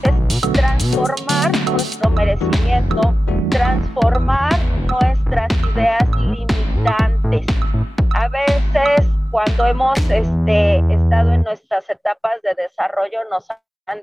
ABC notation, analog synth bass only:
X:1
M:4/4
L:1/16
Q:1/4=121
K:Em
V:1 name="Analog synth bass" clef=bass
B,,,2 B,, B,,, B,,,2 B,, z8 z | E,,2 E,,, E,, E,,2 E,,, z E,, z E,,, E,, E,, z E,,, z | E,,2 E,,, E,, E,,2 E,,, z E,, E,,, E,,, E,, E,, z A,, z | A,,,2 A,, A,,, A,,,2 A,, z A,,, z A,, A,,, A,,, z A,, z |
z16 | E,,12 z4 | z16 |]